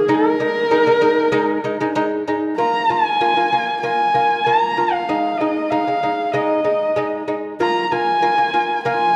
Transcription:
Already playing: horsehead fiddle G#4
0.08 lute G#3 D#4
0.14 horsehead fiddle A#4
0.40 lute G#3 D#4
0.71 lute G#3 D#4
0.87 lute G#3 D#4
1.01 lute G#3 D#4
1.32 lute G#3 D#4
1.64 lute G#3 D#4
1.80 lute G#3 D#4
1.95 lute G#3 D#4
2.28 lute G#3 D#4
2.56 lute A#3 F4, horsehead fiddle A#5
2.89 lute A#3 F4, horsehead fiddle G#5
3.21 lute A#3 F4
3.36 lute A#3 F4
3.52 lute A#3 F4
3.81 lute A#3 F4, horsehead fiddle G#5
4.14 lute A#3 F4
4.44 lute A#3 F4, horsehead fiddle A#5
4.77 lute A#3 F4
4.91 horsehead fiddle F5
5.09 lute G#3 D#4
5.37 lute G#3 D#4, horsehead fiddle D#5
5.70 lute G#3 D#4, horsehead fiddle F5
5.87 lute G#3 D#4
6.03 lute G#3 D#4
6.32 lute G#3 D#4, horsehead fiddle D#5
6.64 lute G#3 D#4
6.96 lute G#3 D#4
7.28 lute G#3 D#4
7.60 lute A#3 F4, horsehead fiddle A#5
7.83 horsehead fiddle A#5
7.91 lute A#3 F4, horsehead fiddle G#5
8.22 lute A#3 F4
8.37 lute A#3 F4
8.53 lute A#3 F4
8.84 lute A#3 F4, horsehead fiddle G#5

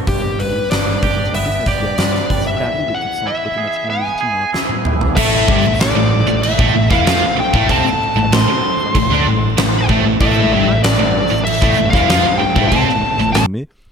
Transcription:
0.07 picked electric bass G1, clean electric guitar G2, lead electric guitar G4, kick, open hi-hat
0.39 lead electric guitar B4, open hi-hat
0.71 picked electric bass G1, clean electric guitar D4, lead electric guitar D5, snare, open hi-hat
1.03 picked electric bass G1, clean electric guitar G4, kick, open hi-hat
1.34 picked electric bass G1, clean electric guitar B3, lead electric guitar E5, open hi-hat
1.66 picked electric bass G1, clean electric guitar G4, lead electric guitar D5, kick, open hi-hat
1.98 picked electric bass G2, clean electric guitar D4, lead electric guitar D5, snare, open hi-hat
2.15 snare
2.30 picked electric bass G1, clean electric guitar G3, kick, open hi-hat
2.47 lead electric guitar E5
2.62 clean electric guitar E2
2.95 lead electric guitar F#5
3.26 clean electric guitar E4, lead electric guitar E5
3.58 clean electric guitar G#4
3.89 clean electric guitar B3, lead electric guitar G#5
4.21 clean electric guitar G#4
4.53 clean electric guitar E4, snare
4.69 high tom
4.85 clean electric guitar E3, mid tom
5.01 floor tom
5.16 picked electric bass A1, overdriven electric guitar A2 A3, tonewheel organ A3 A4, lead electric guitar E5, kick, crash
5.48 picked electric bass G1, overdriven electric guitar G2 G3, kick
5.64 picked electric bass A1, overdriven electric guitar A2
5.80 lead electric guitar D5, snare, crash
5.95 picked electric bass A1, overdriven electric guitar A2
6.26 picked electric bass A1, overdriven electric guitar A2
6.43 lead electric guitar E5, crash
6.59 picked electric bass A1, overdriven electric guitar A2 A3, kick
6.74 picked electric bass A1, overdriven electric guitar A2
6.91 picked electric bass E2, overdriven electric guitar E3 E4, lead electric guitar F5, kick, snare
7.05 picked electric bass F2, overdriven electric guitar F3 F4, snare, crash
7.22 muted distorted electric guitar stroke, muted picked electric bass stroke, muted overdriven electric guitar stroke
7.37 lead electric guitar G5, muted distorted electric guitar stroke, muted picked electric bass stroke, muted overdriven electric guitar stroke
7.54 picked electric bass A1, overdriven electric guitar A2 A3, kick
7.69 picked electric bass C2, overdriven electric guitar C3 C4, lead electric guitar A5, kick, crash
7.86 muted distorted electric guitar stroke, muted overdriven electric guitar stroke
8.16 picked electric bass A1, overdriven electric guitar A2
8.31 picked electric bass A1, overdriven electric guitar A2, lead electric guitar C6, snare, crash
8.48 muted distorted electric guitar stroke, muted overdriven electric guitar stroke
8.95 picked electric bass A1, overdriven electric guitar A2, kick, crash
9.10 picked electric bass D2, overdriven electric guitar D3 D4
9.26 picked electric bass A1, overdriven electric guitar A2
9.57 picked electric bass A1, overdriven electric guitar A2, snare, crash
9.89 picked electric bass A1, overdriven electric guitar A2 A3, kick
10.05 picked electric bass A1, overdriven electric guitar A2
10.20 picked electric bass A1, overdriven electric guitar A2 A3, lead electric guitar E5, kick, crash
10.51 picked electric bass G1, overdriven electric guitar G2 G3
10.67 picked electric bass A1, overdriven electric guitar A2
10.83 lead electric guitar D5, snare, crash
10.99 picked electric bass A1, overdriven electric guitar A2
11.31 picked electric bass A1, overdriven electric guitar A2
11.45 lead electric guitar E5, crash
11.62 picked electric bass A1, overdriven electric guitar A2 A3, kick
11.77 picked electric bass A1, overdriven electric guitar A2
11.90 picked electric bass E2, overdriven electric guitar E3 E4, lead electric guitar F5, kick, snare
12.08 picked electric bass F2, overdriven electric guitar F3 F4, snare, crash
12.24 muted picked electric bass stroke, muted distorted electric guitar stroke, muted overdriven electric guitar stroke
12.38 lead electric guitar G5, muted distorted electric guitar stroke, muted picked electric bass stroke, muted overdriven electric guitar stroke
12.56 picked electric bass A1, overdriven electric guitar A2 A3, kick
12.68 picked electric bass C2, overdriven electric guitar C3, lead electric guitar A5, kick, crash
12.73 overdriven electric guitar C4
12.86 muted picked electric bass stroke, muted overdriven electric guitar stroke, muted distorted electric guitar stroke
13.18 picked electric bass A1, overdriven electric guitar A2
13.33 picked electric bass A1, overdriven electric guitar A2, lead electric guitar A5, snare, crash

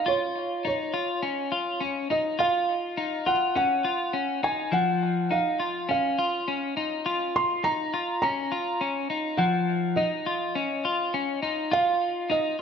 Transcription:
0.06 clean electric guitar F4, felt piano C#5
0.65 clean electric guitar D#4, felt piano C#5
0.94 clean electric guitar F4
1.23 clean electric guitar C#4
1.52 clean electric guitar F4
1.81 clean electric guitar C#4
2.10 clean electric guitar D#4, felt piano D#5
2.39 clean electric guitar F4, felt piano F5
2.97 clean electric guitar D#4
3.26 clean electric guitar F4, felt piano F#5
3.56 clean electric guitar C#4, felt piano F#5
3.84 clean electric guitar F4
4.13 clean electric guitar C#4
4.43 clean electric guitar D#4, felt piano G#5
4.72 clean electric guitar F3, felt piano F#5
5.31 clean electric guitar D#4, felt piano F5
5.60 clean electric guitar F4
5.89 clean electric guitar C#4, felt piano F5
6.19 clean electric guitar F4
6.48 clean electric guitar C#4
6.77 clean electric guitar D#4
7.06 clean electric guitar F4
7.36 felt piano C6
7.64 clean electric guitar D#4, felt piano A#5
7.94 clean electric guitar F4
8.22 clean electric guitar C#4, felt piano A#5
8.52 clean electric guitar F4
8.81 clean electric guitar C#4
9.10 clean electric guitar D#4
9.38 clean electric guitar F3, felt piano F#5
9.96 clean electric guitar D#4, felt piano D#5
10.26 clean electric guitar F4
10.55 clean electric guitar C#4
10.85 clean electric guitar F4
11.14 clean electric guitar C#4
11.42 clean electric guitar D#4
11.71 clean electric guitar F4, felt piano F5
12.30 clean electric guitar D#4, felt piano D#5

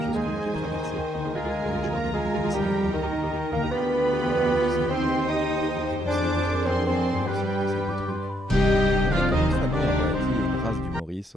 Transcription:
Already playing: harp D#3 G3 A#3 G4, bassoon A#3, cello section A#3, french horn section G4, violin section A#4 A#5, clarinet A#4, oboe A#4, flute G5
0.02 double bass section D#2, harp C4, viola section D#4
0.06 harp D#4, viola section G4
0.11 double bass section D#2, bassoon G#3, harp G#4, clarinet G#4
0.15 cello section G#3, viola section D#4 G#4, french horn section G#4, violin section C5 G#5, oboe C5, flute G#5
0.25 double bass section D#2, viola section D#4 G#4
0.45 double bass section D#2, viola section D#4 G#4
0.54 double bass section D#2, bassoon D#3, cello section D#3, clarinet D#4, viola section D#4 G#4, oboe C5, violin section D#5, flute G#5
0.64 double bass section D#2, viola section D#4 G#4
0.74 double bass section D#2, viola section D#4
0.83 double bass section D#2, viola section D#4 G#4
0.93 double bass section D#2, viola section D#4 G#4, french horn section A#4, flute G5
1.13 double bass section D#2, harp D3, viola section D#4
1.21 harp A#3, viola section D#4 G#4
1.25 double bass section D#2, harp F4
1.30 harp A#4
1.35 double bass section D2, bassoon G#3, cello section G#3, viola section F4 G#4, clarinet G#4, violin section A#4 G#5 A#5, oboe A#4, flute F5
1.44 double bass section D2, viola section F4 G#4
1.64 double bass section D2, viola section F4 G#4
1.72 double bass section D2, viola section F4 G#4, french horn section G#4
1.83 double bass section D2, viola section F4 G#4
1.93 double bass section D2, bassoon A#3, cello section A#3, viola section F4, clarinet A#4, violin section A#5
2.03 double bass section D2, viola section F4 G#4
2.13 double bass section D2, bassoon G#3, cello section G#3, viola section F4 G#4, french horn section F4, clarinet G#4, oboe A#4, flute F5, violin section G#5
2.33 double bass section D2, harp D#3, viola section F4
2.41 double bass section D2, harp A#3, viola section F4 G#4
2.45 harp G4
2.49 bassoon G3, viola section D#4 G4, clarinet G4, harp D#5
2.54 double bass section D#2, cello section G3, french horn section G4, oboe A#4, violin section G5, flute G5
2.63 double bass section D#2, viola section D#4 G4
2.83 double bass section D#2, viola section D#4 G4
2.92 double bass section D#2, bassoon D#3, cello section D#3, clarinet D#4, viola section D#4 G4, french horn section A#4, oboe A#4, violin section D#5, flute G5
3.02 double bass section D#2, viola section D#4 G4
3.12 double bass section D#2, viola section D#4
3.22 double bass section D#2, viola section D#4 G4
3.32 double bass section D#2, viola section D#4 G4
3.52 double bass section D#2, harp D3, bassoon A#3, cello section A#3, viola section D#4, clarinet A#4, violin section A#5
3.59 harp D4, viola section D#4 G4
3.63 double bass section D#2, harp G4
3.68 bassoon B3, viola section F4 G4, clarinet B4, oboe D5, harp F5, violin section B5
3.73 double bass section D2, cello section B3, french horn section B4, violin section B4 G5, flute G5
4.12 french horn section G4
4.52 french horn section F4
4.72 harp D#3
4.77 harp C4
4.82 harp G4
4.86 clarinet C5, oboe C5, harp D#5
4.90 double bass section D#2, cello section C4, bassoon C4, viola section D#4, french horn section D#4, violin section C5 C6, flute G5
5.28 cello section D#4, bassoon D#4, french horn section G4, oboe C5, clarinet D#5, flute G5, violin section D#6
5.69 french horn section C5
5.90 harp F2
5.95 harp D4
5.99 harp G#4
6.03 viola section D4 G#4, bassoon D4, harp C5, clarinet D5, violin section D5 D6
6.07 double bass section F2, cello section D4, oboe C5, flute G#5
6.47 french horn section A#4
6.65 cello section C4, bassoon C4, clarinet C5, violin section C6
6.86 bassoon C4, cello section C4, oboe C5, clarinet C5, flute G#5, violin section C6
7.10 harp G2
7.14 harp D4
7.19 harp G4
7.23 double bass section G2, bassoon G3, cello section G3, clarinet G4, viola section G4, harp B4, oboe B4, violin section B4, flute G5
7.28 french horn section B4, violin section G5
7.69 flute B5
7.89 flute D6
8.09 flute C6
8.29 flute B5
8.49 double bass section G2, harp C3, timpani C3, cello section G3, bassoon D#4, clarinet G4, viola section G4, french horn section G4, violin section D#5 G5, oboe G5, concert bass drum, crash
8.61 harp G3
8.71 harp D#4
8.92 bassoon D4, harp C5
9.01 harp D#5
9.11 double bass section F2, cello section F3, french horn section F4, clarinet F4, viola section F4, violin section D5 F5, oboe F5, harp G5
9.22 harp C6
9.32 double bass section D#2, cello section D#3, bassoon C4, french horn section D#4, viola section D#4, clarinet D#4, violin section C5 D#5, oboe D#5, harp G5
9.43 harp D#5
9.52 double bass section C2, cello section C3, viola section C4, french horn section C4, clarinet C4, violin section G#4 C5, oboe C5
9.63 harp G4
9.72 double bass section D2, cello section D3, harp D#3, french horn section D4, viola section D4, clarinet D4, bassoon G4, violin section A#4 D5, oboe D5
9.83 harp D#4
10.03 harp G4
10.12 double bass section C2, cello section C3, french horn section C4, viola section C4, clarinet C4, bassoon D#4, violin section G4 C5, harp C5, oboe C5
10.24 harp G4
10.34 harp G5
10.44 harp C6
10.54 bassoon G4, harp G5
10.65 harp C5
10.75 harp G4
10.85 harp C4
10.94 double bass section D#2, cello section D#2, harp D#3, french horn section A#3 G4, viola section A#3 G4, bassoon G4, clarinet A#4, violin section G5 A#5, oboe A#5

